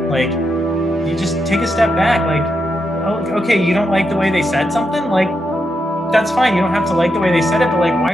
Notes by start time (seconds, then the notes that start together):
Already playing: E2 E3 E4 G4 D5
1.54 E4
3.86 D4
5.49 E2 E3 E4 D5
7.23 A4
7.73 B3